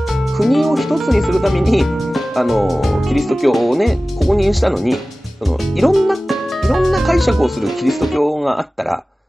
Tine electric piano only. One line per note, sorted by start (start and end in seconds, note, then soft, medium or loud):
0.09 0.51 A4 loud
0.42 1.79 E3 medium
0.42 1.79 A#3 soft
0.42 1.79 D4 medium
0.55 0.78 G4 medium
0.77 1.01 A4 medium
1.00 1.24 A#4 medium
1.24 1.47 A4 loud
1.46 1.81 G4 medium
1.80 2.11 E3 soft
1.80 2.12 A#3 soft
1.80 2.12 D4 medium
1.80 2.16 A#4 medium
2.15 2.51 C5 medium
2.49 2.85 A4 medium
2.82 3.31 G#3 medium
2.82 3.32 C4 soft
2.82 3.32 D#4 medium
2.82 3.08 G#4 loud
3.07 3.28 F#4 medium
3.29 4.98 F4 medium
5.59 6.59 A3 medium
5.59 6.59 E4 medium
5.59 6.59 G#4 medium
5.96 6.11 A4 medium
6.29 6.53 C#5 loud
6.52 6.76 D#5 medium
6.74 6.98 C#5 loud
6.96 7.45 A3 medium
6.96 7.45 C4 soft
6.96 7.46 D#4 medium
6.96 7.19 C5 loud
7.21 7.44 B4 medium
7.44 7.67 A4 medium
7.67 7.90 F4 medium
7.89 8.13 D#4 medium
8.12 8.19 F#4 medium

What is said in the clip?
国を一つにするために、あの、キリスト教をね、公認したのに、その、いろんな、いろんな解釈をするキリスト教があったら、